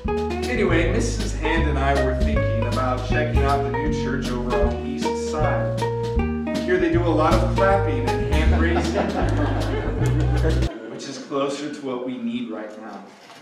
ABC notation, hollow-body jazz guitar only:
X:1
M:4/4
L:1/8
Q:"Swing" 1/4=157
K:G#m
V:1 name="Hollow-body jazz guitar"
G F4 z2 B- | B2 d2 c B3 | F G2 A2 z2 G | F2 A2 c2 A2 |
=G D4 z2 A- | A2 G A4- A- | A6 z2 |]